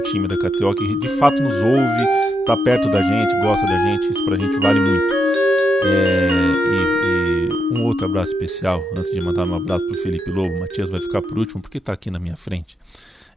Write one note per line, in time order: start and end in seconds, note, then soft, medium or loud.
0.05 0.18 D#4 medium
0.30 0.42 F4 medium
0.54 0.66 F4 medium
0.78 0.91 D#4 medium
1.02 1.15 C#4 medium
1.02 1.15 C5 medium
1.17 1.30 C5 medium
1.26 1.39 C#4 medium
1.26 1.79 C#5 medium
1.51 1.63 F4 medium
1.74 1.87 D#4 medium
1.74 2.04 F5 medium
1.99 2.11 G4 medium
2.03 2.26 G5 medium
2.23 2.35 G4 medium
2.47 2.59 D#4 medium
2.71 2.84 C#4 medium
2.71 2.84 D#5 medium
2.86 2.99 D#5 medium
2.95 3.08 C#4 medium
2.95 3.46 F5 medium
3.19 3.32 F4 medium
3.43 3.55 D#4 medium
3.43 3.71 G5 medium
3.67 3.80 F4 medium
3.67 3.93 G#5 medium
3.92 4.04 F4 medium
4.16 4.28 D#4 medium
4.40 4.52 C#4 medium
4.40 4.52 G#4 medium
4.53 4.58 G#4 medium
4.62 4.74 C#4 medium
4.62 5.13 A#4 medium
4.86 4.98 F4 medium
5.11 5.23 D#4 medium
5.11 5.35 C#5 loud
5.34 5.46 G4 medium
5.34 5.85 C#5 loud
5.58 5.71 G4 medium
5.82 5.94 D#4 medium
5.82 6.33 C5 loud
6.06 6.18 C#4 medium
6.29 6.42 C#4 medium
6.29 7.76 A#4 medium
6.53 6.66 F4 medium
6.78 6.90 D#4 medium
7.03 7.15 F4 medium
7.26 7.39 F4 medium
7.51 7.63 D#4 medium
7.76 7.88 C#4 medium
7.99 8.11 D#4 medium
8.24 8.36 G4 medium
8.48 8.60 G#4 medium
8.71 8.84 A#4 medium
8.96 9.09 G4 medium
9.21 9.33 F4 medium
9.45 9.57 D#4 medium
9.69 9.82 F4 medium
9.94 10.07 G4 medium
10.19 10.32 G#4 medium
10.44 10.58 A#4 medium
10.70 10.84 G4 soft
10.97 11.11 F4 medium
11.24 11.38 D#4 soft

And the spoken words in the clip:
time da KTO que de fato nos ouve, está perto da gente, gosta da gente. Isso para a gente vale muito. É, e, e, um outro abraço especial, antes de mandar meu abraço para o Felipe Lobo. Matias vai ficar por último, porque está aqui na minha frente.